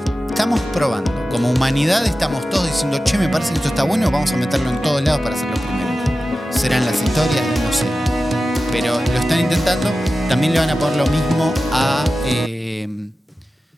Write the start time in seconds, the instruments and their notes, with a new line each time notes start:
Already playing: grand piano F#2 C#3 G#3 C#4 F#4 G#4 A#4
0.05 grand piano G#3 C#4 F#4 G#4, kick
0.30 grand piano G#3 C#4 F#4 A#4
0.55 grand piano G#3 C#4 F#4 A#4, kick, snare
0.80 grand piano G#3 C#4 F#4 A#4
1.05 grand piano C#2 G#2 G#3 C#4 E4 B4, kick
1.29 grand piano G#3 C#4 E4 A#4
1.55 grand piano G#3 C#4 E4, kick, snare
1.80 grand piano G#3 C#4 E4 B4 B5
2.05 grand piano G#3 C#4 E4 B4 G#5, kick
2.30 grand piano G#3 C#4 E4 A#4
2.54 grand piano G#3 C#4 E4 B4 F#5, kick, snare
2.68 grand piano E5
2.79 grand piano G#3 C#4 E4 A#4
3.04 grand piano B1 F#2 B3 C#4 F#4 C#5, cello F#3, kick
3.30 cello A#3, grand piano B3 C#4 F#4 C#5
3.55 cello A#3, grand piano B3 C#4 F#4 A#4, kick, snare
3.71 cello G#3
3.81 cello F#3, grand piano B3 C#4 F#4 B4
4.06 grand piano B3 C#4 F#4 C#5, kick
4.30 grand piano B3 C#4 F#4 C#5
4.55 cello F#3, grand piano B3 C#4 F#4 C#5, kick, snare
4.68 cello G#3
4.81 cello A#3, grand piano B3 C#4 F#4 C#5
5.05 grand piano E2 B2 G#3 B3 E4 B4, cello B3, kick
5.32 grand piano G#3 B3 E4 B4
5.56 grand piano G#3 B3 E4 G#4, kick, snare
5.81 grand piano G#3 B3 E4 A#4
6.06 grand piano G#3 B3 E4 G#4, kick
6.30 grand piano G#3 B3 E4 C#5
6.55 grand piano G#3 B3 E4 G#4 E5, kick, snare
6.59 cello G#3
6.69 snare
6.80 grand piano G#3 B3 E4 B4, cello G#3, snare
6.94 snare
7.05 grand piano B1 F#2 B3 D#4 F#4 D#5, steel-string acoustic guitar B2 F#3 B3 D#4 B4, french horn section D#3 D#4, cello B3, kick, crash, ride
7.29 steel-string acoustic guitar F#3 B3 D#4 B4, grand piano B3 D#4 F#4 D#5, floor tom, ride
7.33 cello D#4
7.43 steel-string acoustic guitar B3 D#4 B4
7.55 grand piano B3 D#4 F#4 D#5, cello C#4, kick, snare, ride, tambourine
7.80 steel-string acoustic guitar F#3 B3 D#4 B4, grand piano B3 D#4 F#4 D#5, cello B3, floor tom, ride
8.06 grand piano B3 D#4 F#4 D#5, kick, ride
8.30 grand piano B3 D#4 F#4, cello B3, floor tom, ride
8.55 steel-string acoustic guitar F#3 B3 D#4 B4, grand piano B3 D#4 F#4 D#5, kick, snare, ride, tambourine
8.69 floor tom, ride
8.81 steel-string acoustic guitar F#3 B3 D#4 B4, cello A#3, grand piano B3 D#4 F#4 D#5, ride
8.95 cello C#4, ride
9.05 grand piano B1 F#2 B3 D#4 F#4 D#5, steel-string acoustic guitar B2 F#3 B3 D#4 B4, cello B3, kick, ride
9.30 steel-string acoustic guitar F#3 B3 D#4 B4, grand piano B3 D#4 F#4 D#5, floor tom, ride
9.43 cello F#3, steel-string acoustic guitar B3 D#4 B4
9.55 grand piano B3 D#4 F#4 C#5, kick, snare, ride, tambourine
9.80 cello F#3, steel-string acoustic guitar F#3 B3 D#4 B4, grand piano B3 D#4 F#4 G#4, floor tom, ride
10.06 grand piano B3 D#4 F#4 D#5, kick, ride
10.31 grand piano B3 D#4 F#4 D#5, floor tom, ride
10.55 french horn section E3 E4, steel-string acoustic guitar F#3 B3 D#4 B4, grand piano B3 D#4 F#4 D#5, kick, snare, ride, tambourine
10.69 floor tom, ride
10.80 steel-string acoustic guitar F#3 B3 D#4 B4, grand piano B3 D#4 F#4 D#5, ride
10.94 ride
11.05 grand piano G#1 D#2 B3 D#4 G#4 D#5, steel-string acoustic guitar G#2 D#3 G#3 B3 D#4 B4, french horn section D#3 D#4, kick, ride
11.29 steel-string acoustic guitar G#3 B3 D#4 B4, grand piano B3 D#4 G#4 B4, floor tom, ride
11.44 steel-string acoustic guitar G#3 B3 D#4 B4
11.55 grand piano B3 D#4 G#4 C#5, kick, snare, ride, tambourine
11.79 steel-string acoustic guitar G#3 B3 D#4 B4, grand piano B3 D#4 G#4 D#5, floor tom, ride
12.05 grand piano B3 D#4 G#4 C#5, kick, ride
12.30 grand piano B3 D#4 G#4 D#5, floor tom, ride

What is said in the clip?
Estamos probando. Como humanidad estamos todos diciendo, che, me parece que esto está bueno, vamos a meterlo en todos lados para ser los primeros. Serán las historias, no sé. Pero lo están intentando. También le van a poner lo mismo a... eh,